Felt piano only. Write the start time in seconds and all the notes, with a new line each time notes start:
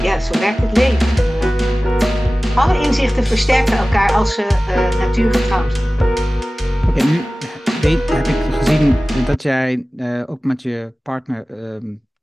Already playing: E4
1.18 B4
2.02 D#5
3.52 A#4
4.09 A#4
5.35 B4
6.01 A#4
7.85 B4
8.69 D#5